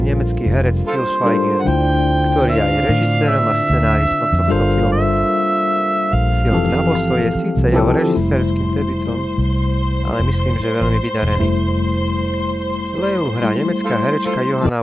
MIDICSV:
0, 0, Header, 1, 7, 480
1, 0, Start_track
1, 0, Key_signature, -1, "major"
1, 0, Tempo, 810811
1, 986, Time_signature, 4, 2, 24, 8
1, 8699, End_track
2, 0, Start_track
2, 0, Title_t, "String section"
2, 0, Program_c, 0, 48
2, 4821, Note_on_c, 0, 72, 65
2, 4821, Note_on_c, 0, 84, 70
2, 8641, Note_off_c, 0, 72, 0
2, 8641, Note_off_c, 0, 84, 0
2, 8665, Note_on_c, 0, 81, 85
2, 8667, Note_on_c, 0, 69, 77
2, 8699, Note_off_c, 0, 69, 0
2, 8699, Note_off_c, 0, 81, 0
2, 8699, End_track
3, 0, Start_track
3, 0, Title_t, "Harmonica"
3, 0, Program_c, 1, 22
3, 517, Note_on_c, 1, 65, 68
3, 517, Note_on_c, 1, 69, 68
3, 517, Note_on_c, 1, 72, 97
3, 560, Note_off_c, 1, 65, 0
3, 560, Note_off_c, 1, 69, 0
3, 955, Note_on_c, 1, 78, 78
3, 964, Note_off_c, 1, 72, 0
3, 994, Note_on_c, 1, 79, 121
3, 1002, Note_off_c, 1, 78, 0
3, 1469, Note_off_c, 1, 79, 0
3, 1476, Note_on_c, 1, 77, 116
3, 1951, Note_on_c, 1, 76, 112
3, 1960, Note_off_c, 1, 77, 0
3, 2672, Note_on_c, 1, 77, 93
3, 2681, Note_off_c, 1, 76, 0
3, 2908, Note_off_c, 1, 77, 0
3, 2916, Note_on_c, 1, 76, 106
3, 3634, Note_on_c, 1, 77, 102
3, 3643, Note_off_c, 1, 76, 0
3, 4589, Note_off_c, 1, 77, 0
3, 8198, Note_on_c, 1, 65, 53
3, 8198, Note_on_c, 1, 69, 53
3, 8198, Note_on_c, 1, 72, 75
3, 8240, Note_off_c, 1, 69, 0
3, 8246, Note_off_c, 1, 65, 0
3, 8416, Note_off_c, 1, 72, 0
3, 8440, Note_on_c, 1, 65, 49
3, 8440, Note_on_c, 1, 69, 49
3, 8440, Note_on_c, 1, 72, 70
3, 8488, Note_off_c, 1, 69, 0
3, 8490, Note_off_c, 1, 65, 0
3, 8691, Note_off_c, 1, 72, 0
3, 8699, End_track
4, 0, Start_track
4, 0, Title_t, "Tine electric piano"
4, 0, Program_c, 2, 4
4, 0, Control_c, 2, 64, 127
4, 0, Note_on_c, 2, 62, 82
4, 0, Note_on_c, 2, 65, 79
4, 0, Note_on_c, 2, 69, 77
4, 0, Note_on_c, 2, 70, 72
4, 0, Note_on_c, 2, 72, 95
4, 732, Note_on_c, 2, 55, 83
4, 737, Note_off_c, 2, 62, 0
4, 737, Note_on_c, 2, 62, 79
4, 741, Note_off_c, 2, 65, 0
4, 741, Note_on_c, 2, 65, 73
4, 746, Note_off_c, 2, 69, 0
4, 746, Note_on_c, 2, 69, 74
4, 749, Note_off_c, 2, 70, 0
4, 749, Note_on_c, 2, 70, 76
4, 755, Note_off_c, 2, 72, 0
4, 755, Note_on_c, 2, 72, 95
4, 904, Note_off_c, 2, 55, 0
4, 906, Note_off_c, 2, 62, 0
4, 908, Note_off_c, 2, 65, 0
4, 910, Note_off_c, 2, 69, 0
4, 912, Note_off_c, 2, 70, 0
4, 915, Note_off_c, 2, 72, 0
4, 972, Note_on_c, 2, 50, 78
4, 978, Note_on_c, 2, 62, 60
4, 984, Note_on_c, 2, 64, 65
4, 990, Note_on_c, 2, 65, 65
4, 992, Control_c, 2, 64, 0
4, 995, Note_on_c, 2, 72, 79
4, 1093, Control_c, 2, 64, 127
4, 1617, Note_off_c, 2, 50, 0
4, 1620, Note_off_c, 2, 62, 0
4, 1623, Note_off_c, 2, 64, 0
4, 1626, Note_off_c, 2, 65, 0
4, 1629, Note_off_c, 2, 72, 0
4, 2651, Note_on_c, 2, 55, 91
4, 2655, Note_on_c, 2, 62, 77
4, 2661, Note_on_c, 2, 65, 74
4, 2665, Note_on_c, 2, 69, 79
4, 2669, Note_on_c, 2, 70, 73
4, 2673, Control_c, 2, 64, 0
4, 2673, Note_on_c, 2, 72, 97
4, 2765, Control_c, 2, 64, 127
4, 3429, Note_off_c, 2, 55, 0
4, 3432, Note_off_c, 2, 62, 0
4, 3434, Note_off_c, 2, 65, 0
4, 3436, Note_off_c, 2, 69, 0
4, 3439, Note_off_c, 2, 70, 0
4, 3441, Note_off_c, 2, 72, 0
4, 3852, Note_on_c, 2, 53, 84
4, 3856, Note_on_c, 2, 60, 69
4, 3863, Note_on_c, 2, 52, 77
4, 3868, Note_on_c, 2, 67, 75
4, 3872, Control_c, 2, 64, 0
4, 3874, Note_on_c, 2, 69, 86
4, 3974, Control_c, 2, 64, 127
4, 4442, Note_off_c, 2, 53, 0
4, 4444, Note_off_c, 2, 60, 0
4, 4448, Note_off_c, 2, 52, 0
4, 4450, Note_off_c, 2, 67, 0
4, 4453, Note_off_c, 2, 69, 0
4, 4572, Note_on_c, 2, 53, 96
4, 4577, Note_on_c, 2, 60, 87
4, 4581, Note_on_c, 2, 64, 86
4, 4588, Note_on_c, 2, 67, 90
4, 4593, Note_on_c, 2, 69, 101
4, 4743, Note_off_c, 2, 53, 0
4, 4745, Note_off_c, 2, 60, 0
4, 4747, Note_off_c, 2, 64, 0
4, 4750, Note_off_c, 2, 67, 0
4, 4753, Note_off_c, 2, 69, 0
4, 4821, Note_on_c, 2, 55, 50
4, 4826, Note_on_c, 2, 57, 44
4, 4828, Note_on_c, 2, 64, 53
4, 4832, Control_c, 2, 64, 0
4, 4934, Control_c, 2, 64, 127
4, 6720, Note_off_c, 2, 55, 0
4, 6722, Note_off_c, 2, 57, 0
4, 6723, Note_off_c, 2, 64, 0
4, 6742, Note_on_c, 2, 55, 46
4, 6746, Note_on_c, 2, 57, 50
4, 6749, Note_on_c, 2, 64, 57
4, 7440, Note_off_c, 2, 55, 0
4, 7442, Note_off_c, 2, 57, 0
4, 7444, Note_off_c, 2, 64, 0
4, 7947, Note_on_c, 2, 55, 43
4, 7949, Note_on_c, 2, 57, 38
4, 7952, Note_on_c, 2, 64, 42
4, 8163, Note_off_c, 2, 55, 0
4, 8164, Note_off_c, 2, 57, 0
4, 8165, Note_off_c, 2, 64, 0
4, 8656, Note_on_c, 2, 53, 69
4, 8661, Note_on_c, 2, 60, 52
4, 8666, Note_on_c, 2, 64, 60
4, 8672, Note_on_c, 2, 67, 54
4, 8675, Control_c, 2, 64, 0
4, 8677, Note_on_c, 2, 69, 69
4, 8699, Note_off_c, 2, 53, 0
4, 8699, Note_off_c, 2, 60, 0
4, 8699, Note_off_c, 2, 64, 0
4, 8699, Note_off_c, 2, 67, 0
4, 8699, Note_off_c, 2, 69, 0
4, 8699, End_track
5, 0, Start_track
5, 0, Title_t, "French horn section"
5, 0, Program_c, 3, 60
5, 0, Note_on_c, 3, 48, 71
5, 0, Note_on_c, 3, 55, 61
5, 0, Note_on_c, 3, 58, 70
5, 0, Note_on_c, 3, 65, 86
5, 964, Note_off_c, 3, 55, 0
5, 964, Note_off_c, 3, 58, 0
5, 965, Note_off_c, 3, 48, 0
5, 965, Note_off_c, 3, 65, 0
5, 986, Note_on_c, 3, 62, 98
5, 987, Note_on_c, 3, 53, 76
5, 988, Note_on_c, 3, 50, 89
5, 988, Note_on_c, 3, 60, 73
5, 2648, Note_off_c, 3, 62, 0
5, 2649, Note_off_c, 3, 50, 0
5, 2649, Note_off_c, 3, 53, 0
5, 2649, Note_off_c, 3, 60, 0
5, 2664, Note_on_c, 3, 48, 73
5, 2664, Note_on_c, 3, 65, 82
5, 2665, Note_on_c, 3, 55, 71
5, 2665, Note_on_c, 3, 58, 67
5, 3852, Note_off_c, 3, 48, 0
5, 3852, Note_off_c, 3, 58, 0
5, 3852, Note_off_c, 3, 65, 0
5, 3867, Note_on_c, 3, 60, 68
5, 3869, Note_on_c, 3, 57, 70
5, 3869, Note_on_c, 3, 67, 79
5, 4803, Note_off_c, 3, 55, 0
5, 4816, Note_off_c, 3, 60, 0
5, 4817, Note_off_c, 3, 57, 0
5, 4817, Note_off_c, 3, 67, 0
5, 8699, End_track
6, 0, Start_track
6, 0, Title_t, "Fingered electric bass"
6, 0, Program_c, 4, 33
6, 0, Note_on_c, 4, 34, 86
6, 215, Note_off_c, 4, 34, 0
6, 272, Note_on_c, 4, 29, 81
6, 482, Note_off_c, 4, 29, 0
6, 990, Note_on_c, 4, 38, 94
6, 1684, Note_off_c, 4, 38, 0
6, 1711, Note_on_c, 4, 45, 95
6, 2132, Note_off_c, 4, 45, 0
6, 2189, Note_on_c, 4, 38, 88
6, 2399, Note_off_c, 4, 38, 0
6, 2561, Note_on_c, 4, 41, 93
6, 2655, Note_off_c, 4, 41, 0
6, 2670, Note_on_c, 4, 31, 99
6, 3092, Note_off_c, 4, 31, 0
6, 3629, Note_on_c, 4, 34, 100
6, 3870, Note_off_c, 4, 34, 0
6, 3870, Note_on_c, 4, 29, 111
6, 4111, Note_off_c, 4, 29, 0
6, 4111, Note_on_c, 4, 31, 78
6, 4320, Note_off_c, 4, 31, 0
6, 4480, Note_on_c, 4, 36, 88
6, 4690, Note_off_c, 4, 36, 0
6, 4834, Note_on_c, 4, 29, 80
6, 5525, Note_off_c, 4, 29, 0
6, 5552, Note_on_c, 4, 36, 88
6, 5973, Note_off_c, 4, 36, 0
6, 6034, Note_on_c, 4, 29, 90
6, 6242, Note_off_c, 4, 29, 0
6, 6402, Note_on_c, 4, 33, 94
6, 6496, Note_off_c, 4, 33, 0
6, 6645, Note_on_c, 4, 28, 81
6, 6738, Note_off_c, 4, 28, 0
6, 6754, Note_on_c, 4, 29, 89
6, 7952, Note_off_c, 4, 29, 0
6, 7952, Note_on_c, 4, 33, 84
6, 8162, Note_off_c, 4, 33, 0
6, 8675, Note_on_c, 4, 29, 88
6, 8699, Note_off_c, 4, 29, 0
6, 8699, End_track
7, 0, Start_track
7, 0, Title_t, "Muted fingered electric bass strokes"
7, 2433, Note_on_c, 9, 29, 47
7, 2493, Note_off_c, 9, 29, 0
7, 4351, Note_on_c, 9, 29, 47
7, 4410, Note_off_c, 9, 29, 0
7, 6273, Note_on_c, 9, 29, 43
7, 6332, Note_off_c, 9, 29, 0
7, 8699, End_track
0, 0, End_of_file